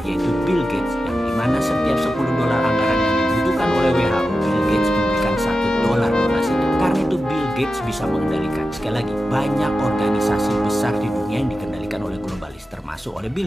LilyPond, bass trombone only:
\new Staff \with { instrumentName = "Bass trombone" } { \clef bass \time 3/4 \key aes \major \tempo 4 = 81 f,4 r4 ees,4 | e,4 r4 f,4 | ees,4 r4 des,4 | ees,4 r4 ees,4 |
aes,2.~ | aes,2. | }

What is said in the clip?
yaitu Bill Gates yang di mana setiap 10 dolar anggaran yang dibutuhkan oleh WHO, Bill Gates memberikan satu dolar donasinya. Karena itu Bill Gates bisa mengendalikan. Sekali lagi, banyak organisasi besar di dunia yang dikendalikan oleh globalis, termasuk oleh Bill